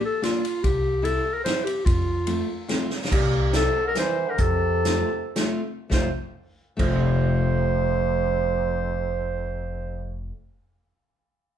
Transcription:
0.05 clarinet A4
0.22 steel-string acoustic guitar A#3 D4 F4, clarinet F4, snare, ride
0.45 ride
0.63 upright bass C2, clarinet G4, kick, ride
1.02 steel-string acoustic guitar G3 C4 E4, clarinet A4, ride
1.34 clarinet A#4
1.44 steel-string acoustic guitar G3 C4 E4, clarinet C5, snare, ride
1.64 clarinet G4, ride
1.85 upright bass F2, clarinet F4, kick, ride
2.27 steel-string acoustic guitar A3 C4 F4, ride
2.68 steel-string acoustic guitar A3 C4 F4, snare, ride
2.90 snare
3.05 snare
3.10 upright bass C2, euphonium A#2, clarinet G4, kick, crash
3.51 euphonium C3, steel-string acoustic guitar G3 C4 E4, snare, closed hi-hat
3.56 clarinet A4
3.83 euphonium D3
3.87 clarinet A#4
3.94 euphonium E3, steel-string acoustic guitar G3 C4 E4, snare, closed hi-hat
3.99 clarinet C5
4.27 euphonium D3, clarinet A#4
4.37 upright bass F2, euphonium C3, kick, closed hi-hat
4.41 clarinet A4
4.85 steel-string acoustic guitar A3 C4 F4, snare, closed hi-hat
5.36 steel-string acoustic guitar A3 C4 F4, snare, closed hi-hat
5.90 upright bass F1, euphonium F2, steel-string acoustic guitar A3 C4 F4, clarinet C5, kick, snare
6.77 upright bass F1, euphonium F2, steel-string acoustic guitar A3 C4, clarinet C5, kick, crash
6.81 steel-string acoustic guitar F4

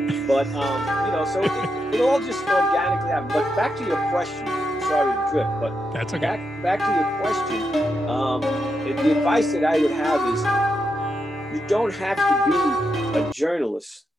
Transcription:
Already playing: tanpura D2 A2 D3
0.18 tanpura D2
0.37 tanpura A2
0.61 sitar A4
0.78 sitar A4
0.87 sitar G4
0.99 tanpura D3
1.42 sitar F#4
1.59 tanpura D3
1.93 sitar E4
2.20 tanpura D2
2.31 sitar F#4
2.47 sitar G4
2.85 tanpura A2
3.30 sitar A4
3.46 tanpura D3
3.83 sitar A4
3.90 sitar G4
4.09 tanpura D3
4.46 sitar F#4
4.72 tanpura D2
4.81 sitar F#4
4.92 sitar G4
5.32 tanpura A2
5.93 tanpura D3
6.57 tanpura D3
6.80 sitar G4
7.20 tanpura D2
7.24 sitar F#4
7.50 sitar E4
7.73 sitar D4
7.81 tanpura A2
8.42 tanpura D3, sitar C4
8.97 sitar D4
9.05 tanpura D3
9.69 tanpura D2
9.74 sitar E4
10.04 sitar F#4
10.30 tanpura A2
10.45 sitar G4
10.91 tanpura D3
11.51 tanpura D3
12.15 tanpura D2, sitar G4
12.51 sitar F#4
12.78 tanpura A2
12.94 sitar E4
13.13 sitar D4

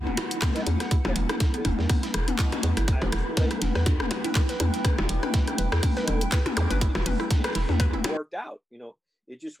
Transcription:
Already playing: ambient pad E4 B4 F#5
0.07 fm bass D1, synth arpeggio sound B3, high tom
0.17 synth arpeggio sound E4, cross-stick, closed hi-hat, percussion blips
0.31 closed hi-hat
0.42 synth arpeggio sound B3, kick, cross-stick, snare, clap, closed hi-hat, high tom
0.56 synth arpeggio sound E4, snare, closed hi-hat
0.67 fm bass E2, closed hi-hat, high tom
0.80 synth arpeggio sound B3, cross-stick, snare, closed hi-hat
0.91 synth arpeggio sound E4, kick, closed hi-hat
1.05 fm bass E1, cross-stick, high tom, percussion blips
1.16 fm bass E1, synth arpeggio sound B3, closed hi-hat
1.29 synth arpeggio sound E4, cross-stick, closed hi-hat, high tom
1.40 kick, snare, closed hi-hat
1.54 synth arpeggio sound B3, closed hi-hat
1.65 fm bass E1, synth arpeggio sound E4, kick, cross-stick, closed hi-hat, high tom
1.79 fm bass E2, snare
1.89 synth arpeggio sound B3, kick, cross-stick, closed hi-hat, open hi-hat, high tom
2.03 synth arpeggio sound E4, snare, closed hi-hat
2.14 fm bass E1, cross-stick, closed hi-hat
2.28 synth arpeggio sound B3, closed hi-hat, high tom
2.39 synth arpeggio sound E4, kick, snare, clap, closed hi-hat
2.52 cross-stick, closed hi-hat, high tom, percussion blips
2.63 fm bass E2, synth arpeggio sound B3, closed hi-hat
2.77 fm bass G1, synth arpeggio sound E4, cross-stick, closed hi-hat
2.88 kick, cross-stick, closed hi-hat
3.02 fm bass E1, synth arpeggio sound B4, closed hi-hat, high tom, percussion blips
3.10 fm bass E1, synth arpeggio sound E4, ambient pad G5, cross-stick, closed hi-hat
3.37 synth arpeggio sound B4, kick, snare, closed hi-hat, high tom
3.51 synth arpeggio sound E4, cross-stick, closed hi-hat
3.62 fm bass E1, snare, closed hi-hat, high tom
3.75 fm bass E2, synth arpeggio sound B4, cross-stick, snare
3.86 synth arpeggio sound E4, kick, closed hi-hat, percussion blips
4.00 fm bass D1, cross-stick, high tom
4.11 synth arpeggio sound B4, closed hi-hat, percussion blips
4.24 synth arpeggio sound E4, closed hi-hat, high tom
4.35 kick, cross-stick, snare, clap, closed hi-hat
4.49 synth arpeggio sound B4, snare, closed hi-hat
4.60 fm bass E2, synth arpeggio sound E4, cross-stick, closed hi-hat, high tom
4.74 snare, closed hi-hat
4.85 synth arpeggio sound B4, kick, cross-stick, closed hi-hat, high tom
4.98 fm bass E1, synth arpeggio sound E4, percussion blips
5.09 fm bass E1, closed hi-hat
5.23 synth arpeggio sound B4, cross-stick, high tom
5.34 synth arpeggio sound E4, kick, snare, closed hi-hat
5.47 cross-stick, closed hi-hat, high tom
5.58 fm bass E1, synth arpeggio sound B4, closed hi-hat
5.72 fm bass E2, synth arpeggio sound E4, cross-stick, snare
5.83 kick, closed hi-hat, open hi-hat, high tom
5.97 synth arpeggio sound B4, snare
6.08 fm bass E1, synth arpeggio sound E4, cross-stick, closed hi-hat, high tom
6.21 closed hi-hat
6.32 synth arpeggio sound B4, kick, cross-stick, snare, clap, closed hi-hat
6.46 synth arpeggio sound E4, closed hi-hat, high tom, percussion blips
6.57 fm bass E2, cross-stick, closed hi-hat, zap
6.70 fm bass G1, synth arpeggio sound B4, closed hi-hat, high tom
6.81 synth arpeggio sound E4, kick, closed hi-hat
6.95 fm bass E1, cross-stick, closed hi-hat, percussion blips
7.06 fm bass E1, synth arpeggio sound B4, closed hi-hat, high tom
7.20 synth arpeggio sound E4, cross-stick
7.31 kick, snare, closed hi-hat, high tom
7.44 synth arpeggio sound B4, cross-stick, closed hi-hat
7.55 fm bass E1, synth arpeggio sound E4, snare, closed hi-hat
7.69 fm bass E2, snare, high tom
7.80 synth arpeggio sound B4, kick, cross-stick, closed hi-hat, percussion blips
7.93 fm bass D1, synth arpeggio sound E4, high tom
8.04 cross-stick, closed hi-hat, percussion blips

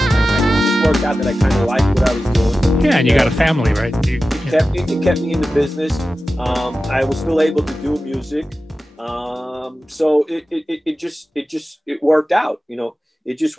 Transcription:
Already playing: tine electric piano G3 A#3 D4 F4 A#4
0.00 analog synth bass A#1, shaker
0.07 analog synth bass A1, muted trumpet A4, kick, closed hi-hat, tambourine, shaker
0.12 muted trumpet A#4
0.28 analog synth bass G#1, closed hi-hat, shaker
0.38 analog synth bass G1, tine electric piano G3 A#3 D4 F4 A5, muted trumpet A#4, closed hi-hat, tambourine, shaker
0.56 shaker
0.66 closed hi-hat, tambourine, shaker
0.84 analog synth bass A#1, kick, closed hi-hat, shaker
0.94 snare, clap, closed hi-hat, tambourine, shaker
1.13 shaker
1.22 analog synth bass G1, open hi-hat, shaker
1.40 analog synth bass G1, kick, closed hi-hat, shaker
1.50 analog synth bass G2, snare, closed hi-hat, tambourine, shaker
1.68 shaker
1.78 analog synth bass G2, kick, closed hi-hat, tambourine, shaker
1.97 analog synth bass G1, kick, closed hi-hat, shaker
2.07 snare, clap, closed hi-hat, tambourine, shaker
2.25 analog synth bass A#1, shaker
2.35 analog synth bass G1, kick, open hi-hat, tambourine, shaker
2.53 analog synth bass F#1, closed hi-hat, shaker
2.62 analog synth bass F1, tine electric piano F3 C4 D#4 A#4, kick, closed hi-hat, tambourine, shaker
2.81 shaker
2.91 closed hi-hat, tambourine, shaker
3.09 analog synth bass F1, kick, closed hi-hat, shaker
3.19 analog synth bass A#1, snare, clap, closed hi-hat, tambourine, shaker
3.37 analog synth bass A#1, shaker
3.47 closed hi-hat
3.65 analog synth bass C2, kick, closed hi-hat, shaker
3.75 closed hi-hat, tambourine, shaker
3.93 analog synth bass A#1, shaker
4.03 kick, closed hi-hat, tambourine, shaker
4.21 analog synth bass A#1, kick, closed hi-hat, shaker
4.31 snare, clap, closed hi-hat, tambourine, shaker
4.50 shaker
4.59 analog synth bass G1, kick, closed hi-hat, tambourine
4.77 analog synth bass F#1, closed hi-hat, shaker
4.87 tine electric piano F3 C4 D#4 A#4, closed hi-hat, tambourine, shaker
5.05 analog synth bass F1, shaker
5.15 closed hi-hat, tambourine, shaker
5.34 analog synth bass A#1, kick, closed hi-hat, shaker
5.43 analog synth bass D2, snare, clap, closed hi-hat, tambourine, shaker
5.62 shaker
5.72 closed hi-hat
5.90 analog synth bass D#2, kick, closed hi-hat, shaker
5.99 analog synth bass F2, closed hi-hat, tambourine, shaker
6.18 shaker
6.27 analog synth bass F2, kick, closed hi-hat, tambourine, shaker
6.45 analog synth bass F2, kick, closed hi-hat, shaker
6.55 tine electric piano F5 A#5, snare, clap, closed hi-hat, tambourine, shaker
6.73 analog synth bass G1, tine electric piano D5 G5, shaker
6.84 analog synth bass A1, closed hi-hat, tambourine
7.01 analog synth bass G#1, tine electric piano C5 F5, closed hi-hat, shaker
7.11 analog synth bass G1, tine electric piano G3 D4 F4 A4, kick, closed hi-hat, tambourine, shaker
7.20 tine electric piano A#4
7.29 shaker
7.38 closed hi-hat, tambourine, shaker
7.57 analog synth bass F1, kick, closed hi-hat, shaker
7.67 analog synth bass G1, snare, clap, closed hi-hat, tambourine, shaker
7.85 analog synth bass G1, shaker
7.96 closed hi-hat
8.13 analog synth bass A#1, kick, closed hi-hat, shaker
8.23 closed hi-hat, tambourine, shaker
8.42 analog synth bass G1, shaker
8.52 kick, closed hi-hat, tambourine, shaker
8.70 analog synth bass G1, kick, closed hi-hat, shaker
8.79 snare, clap, closed hi-hat, tambourine, shaker
8.98 shaker
9.07 analog synth bass F1, kick, closed hi-hat, tambourine
9.25 analog synth bass G#1, closed hi-hat, shaker
9.34 tine electric piano G3 D4 F4 G4, closed hi-hat, tambourine, shaker
9.54 analog synth bass G1, shaker
9.64 closed hi-hat, tambourine, shaker
9.82 analog synth bass A#1, kick, closed hi-hat, shaker
9.92 analog synth bass D2, snare, clap, closed hi-hat, tambourine, shaker
10.10 shaker
10.20 open hi-hat, shaker
10.38 analog synth bass F2, kick, closed hi-hat, shaker
10.48 analog synth bass G2, snare, closed hi-hat, tambourine, shaker
10.66 shaker
10.76 analog synth bass G2, tine electric piano G3 D4 F4 A#4, kick, closed hi-hat, tambourine, shaker
10.94 analog synth bass G2, kick, closed hi-hat, shaker
11.04 snare, clap, closed hi-hat, tambourine, shaker
11.22 analog synth bass G1, tine electric piano A4 D5, shaker
11.32 analog synth bass A1, tine electric piano C5 F5, kick, open hi-hat, tambourine, shaker
11.49 analog synth bass G#1, tine electric piano D5 G5, closed hi-hat, shaker

